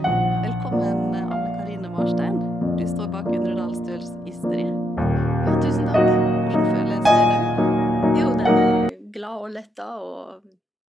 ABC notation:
X:1
M:4/4
L:1/8
Q:1/4=53
K:Bbphr
V:1 name="Grand piano"
g2 f4- f z | z2 [Ge]2 [ea]3 [Bg] |]
V:2 name="Grand piano"
B,,, [F,B,=D]2 [F,B,D] F,, [F,B,D]2 [F,B,D] | [E,,,E,,] [G,B,E] [G,B,E] [G,B,E] B,, [G,B,E] [G,B,E] [G,B,E] |]